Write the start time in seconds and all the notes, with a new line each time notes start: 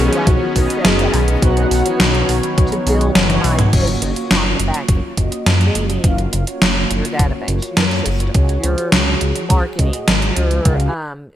Already playing: D#3 F#3 B3 C#4 D#4 F#4 G#4 C#5
0.13 closed hi-hat
0.27 B1 F#4, kick, closed hi-hat
0.56 B1 B3 C#4 D#4 F#4 D#5, kick, open hi-hat
0.70 closed hi-hat
0.84 F#1 G#4, snare, closed hi-hat
0.99 closed hi-hat
1.13 B1, open hi-hat
1.28 closed hi-hat
1.42 B1 B3 C#4 D#4 F#4 F#5, kick, closed hi-hat
1.57 closed hi-hat
1.71 B1, open hi-hat
1.85 B3 C#4 D#4 F#4 C#5, closed hi-hat
2.00 B1, snare, closed hi-hat
2.15 closed hi-hat
2.29 B1, open hi-hat
2.43 closed hi-hat
2.58 B1, kick, closed hi-hat
2.72 closed hi-hat
2.87 B1, open hi-hat
3.01 closed hi-hat
3.15 F#1, snare, closed hi-hat, high tom
3.30 B3 C#4 D#4 F#4 C#5, closed hi-hat, high tom
3.44 B1, open hi-hat
3.59 closed hi-hat, mid tom
3.73 F#1 A#3 C#4 F4 F#4 C#5, kick, closed hi-hat, crash
3.87 closed hi-hat
4.02 F#1, closed hi-hat
4.16 A#3 C#4 F4 F#4 C#5, closed hi-hat
4.31 F#1, snare, closed hi-hat
4.60 F#1, closed hi-hat
4.74 closed hi-hat
4.89 F#1, kick, closed hi-hat
5.17 F#1 A#3 C#4 F4 F#4 D#5, kick, closed hi-hat
5.32 closed hi-hat
5.46 F#2, snare, closed hi-hat
5.61 closed hi-hat
5.75 F#1, closed hi-hat
5.90 closed hi-hat
6.04 F#1 A#3 C#4 F4 F#4 F5, kick, closed hi-hat
6.18 closed hi-hat
6.33 F#1, closed hi-hat
6.47 A#3 C#4 F4 F#4 C#5, closed hi-hat
6.62 F#1, snare, closed hi-hat
6.91 F#1, closed hi-hat
7.05 closed hi-hat
7.19 F#1, kick, closed hi-hat
7.48 F#1, closed hi-hat
7.62 closed hi-hat
7.77 F#2, snare, closed hi-hat
7.91 closed hi-hat
8.06 F#1, closed hi-hat
8.20 closed hi-hat
8.34 C#2 F#4 G#4 C#5, kick, closed hi-hat
8.49 closed hi-hat
8.64 C#2, closed hi-hat
8.78 F#4 G#4 C#5, closed hi-hat
8.92 C#2, snare, closed hi-hat
9.21 C#2, closed hi-hat
9.36 closed hi-hat
9.50 C#2, kick, closed hi-hat
9.79 C#2 F#4 G#4 D#5, kick, closed hi-hat
9.93 closed hi-hat
10.08 G#1, snare, closed hi-hat
10.22 closed hi-hat
10.36 C#2, closed hi-hat
10.51 closed hi-hat
10.65 C#2 F#4 G#4 F5, kick, closed hi-hat
10.80 closed hi-hat